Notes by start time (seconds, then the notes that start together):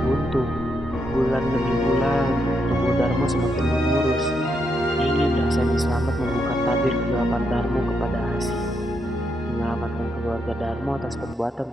Already playing: D#2 G3 A#3 D#4 F4 G4 A#4 D#5 G5
0.03 A#2
0.48 D#4
0.92 A#1 A#3 C#4 F4 A#4 C#5 A#5
1.38 A#4
1.82 C#4
2.26 F4
2.69 F2 C#4 C#5 C#6
3.13 C4 C#4 C5 C6
3.35 C#4 C#5 C#6
3.57 D#2 A#3 D#4 G4 A#4 D#5 D#6
4.02 A#4
4.45 A#3 F4 F5 F6
4.91 G4
5.36 A#2
5.79 A#3
6.24 A#1 C#4 F4 C#5 C#6
6.69 A#4
7.14 A#3 A#4 A#5
7.37 G#3 G#4 G#5
7.60 G3 F4 G4 G5
7.83 A#3 A#4 A#5
8.06 F2 G#3 G#4 G#5
8.55 A#3
9.03 D#2 G#3 A#3 G#4 A#4 G#5
9.53 A#4
10.00 G3 A#3 C4 G4 G5
10.48 A#3 F4
10.96 A#2 D#4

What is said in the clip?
buntu. Bulan demi bulan, tubuh Darmo semakin mengurus. Ingin rasanya Selamat membuka tabir kegelapan Darmo kepada Asi. Menyelamatkan keluarga Darmo atas perbuatan